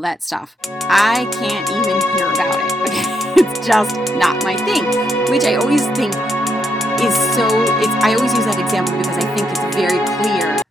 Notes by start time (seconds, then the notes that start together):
0.64 C#3 A3 F#4 C#5, closed hi-hat
0.81 closed hi-hat
0.98 closed hi-hat
1.15 closed hi-hat
1.32 closed hi-hat
1.50 closed hi-hat
1.67 closed hi-hat
1.84 closed hi-hat
2.01 closed hi-hat
2.18 closed hi-hat
2.35 closed hi-hat
2.52 closed hi-hat
2.70 closed hi-hat
2.87 closed hi-hat
3.04 closed hi-hat
3.21 closed hi-hat
3.38 B4, closed hi-hat
3.55 closed hi-hat
3.72 closed hi-hat
3.90 closed hi-hat
4.07 closed hi-hat
4.24 closed hi-hat
4.41 closed hi-hat
4.58 closed hi-hat
4.75 closed hi-hat
4.92 closed hi-hat
5.10 closed hi-hat
5.27 closed hi-hat
5.44 closed hi-hat
5.61 closed hi-hat
5.78 closed hi-hat
5.95 closed hi-hat
6.12 C#5, closed hi-hat
6.30 closed hi-hat
6.47 closed hi-hat
6.64 closed hi-hat
6.81 closed hi-hat
6.98 closed hi-hat
7.15 closed hi-hat
7.32 closed hi-hat
7.50 closed hi-hat
7.67 closed hi-hat
7.84 closed hi-hat
8.01 closed hi-hat
8.18 closed hi-hat
8.35 closed hi-hat
8.52 closed hi-hat
8.70 closed hi-hat
8.87 G#4, closed hi-hat
9.04 closed hi-hat
9.21 closed hi-hat
9.38 closed hi-hat
9.55 closed hi-hat
9.72 closed hi-hat
9.90 closed hi-hat
10.07 closed hi-hat
10.24 closed hi-hat
10.41 closed hi-hat
10.58 closed hi-hat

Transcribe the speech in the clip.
that stuff. I can't even hear about it. Okay. it's just not my thing, which I always think is so it's I always use that example because I think it's very clear